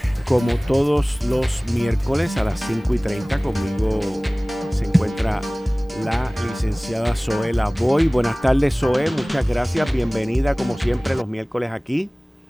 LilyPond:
<<
  \new Staff \with { instrumentName = "Analog synth pad" } { \time 4/4 \key g \minor \tempo 4 = 128 r1 | <g d' bes' g''>1~ | <g d' bes' g''>1~ | <g d' bes' g''>1~ |
<g d' bes' g''>2. r4 | <g d' bes' g''>1 | }
  \new Staff \with { instrumentName = "Synth stab" } { \time 4/4 \key g \minor r1 | r4. <bes d' g'>8 r4. <bes d' g'>16 r16 | r4. <bes d' g'>8 r4. <bes d' g'>16 r16 | r4. <bes d' g'>8 r4. <bes d' g'>16 r16 |
r4. <bes d' g'>8 r8. <bes d' g'>16 r4 | r1 | }
  \new Staff \with { instrumentName = "Acid bass" } { \clef bass \time 4/4 \key g \minor g,16 aes,16 f,16 g16 g,16 g16 g,16 r8 g,,16 g16 d16 g,16 aes,16 f,16 g16 | g,16 aes,16 f,16 g16 g,16 g16 g16 r8 g,,16 g16 d16 g,16 aes,16 f,16 g16 | g,16 g16 g16 r8 g,,16 g16 d16 g,16 aes,16 f,16 g16 g,16 g16 g16 r16 | r16 g,,16 g16 d16 g,16 aes,16 f,16 g16 g,16 g16 g16 r8 g,,16 g16 d16 |
g,16 aes,16 f,16 g16 g,16 g16 g16 r8 g,,16 bes,16 g,16 bes16 g,16 f16 d16 | g,16 aes,16 f,16 g16 g,16 g16 g16 r8 g,,16 g16 d16 g,16 aes,16 f,16 g16 | }
  \new DrumStaff \with { instrumentName = "Drums" } \drummode { \time 4/4 <hh bd tamb>16 <hh tamb>16 <hc hho tamb>16 <hh tamb>16 <hc hh bd tamb>16 <hh tamb>16 <hho tamb>16 <hh tamb>16 <hh bd tamb>16 <hh tamb>16 <hho bd tamb>16 <hh tamb>16 <hc hh bd tamb>16 <hh tamb>16 <hho tamb>16 <hh tamb>16 | <hh bd tamb>16 <hh tamb>16 <hho tamb>16 <hh tamb>16 <hc hh bd tamb>16 <hh tamb>16 <hho tamb>16 <hh tamb>16 <hh bd tamb>16 <hh tamb>16 <hho tamb>16 <hh tamb>16 <hc hh bd tamb>16 hh16 <hho tamb>16 <hh tamb>16 | <hh bd tamb>16 <hh tamb>16 <hc hho tamb>16 <hh tamb>16 <hc hh bd tamb>16 <hh tamb>16 <hho tamb>16 <hh tamb>16 <hh bd tamb>16 <hh tamb>16 <hho tamb>16 <hh tamb>16 <hc hh bd tamb>16 <hh tamb>16 <hho tamb>16 <hh tamb>16 | <hh bd tamb>16 <hh tamb>16 <hho tamb>16 <hh tamb>16 <hc hh bd tamb>16 <hh tamb>16 <hho tamb>16 <hh tamb>16 <hh bd tamb>16 <hh tamb>16 <hho tamb>16 <hh tamb>16 <hc hh bd tamb>16 hh16 <hho tamb>16 <hh tamb>16 |
<hh bd tamb>16 <hh tamb>16 <hc hho tamb>16 <hh tamb>16 <hc hh bd tamb>16 <hh tamb>16 <hho tamb>16 <hh tamb>16 <hh bd tamb>16 <hh tamb>16 <hho bd tamb>16 <hh tamb>16 sn16 sn16 sn16 sn16 | <cymc hh bd tamb>16 <hh tamb>16 <hho tamb>16 <sn tamb>16 <hc hh bd tamb>16 <hh tamb>16 <hho tamb>16 <hh tamb>16 <hh bd tamb>16 <hh tamb>16 <hho sn tamb>16 <hh tamb>16 <hc hh bd tamb>16 hh16 <hho sn tamb>16 <hh tamb>16 | }
>>